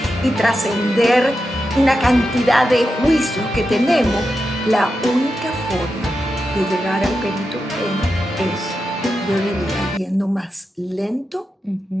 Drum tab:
CC |------------|------------|x-----------|------------|
RD |x-x-x-x-x-x-|x-x-x-------|--x-x-x-x-x-|x-x-x-x-x-x-|
SD |------o-----|------o---oo|------o-----|------o-----|
T2 |------------|--------o---|------------|------------|
BD |o-----------|o-----o--o--|o-----------|o-----o-----|

CC |------------|
RD |x-x-x-x-x-x-|
SD |------o-----|
T2 |------------|
BD |o-----------|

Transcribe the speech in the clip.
y trascender una cantidad de juicios que tenemos. La única forma de llegar al perito moreno es, yo diría, yendo más lento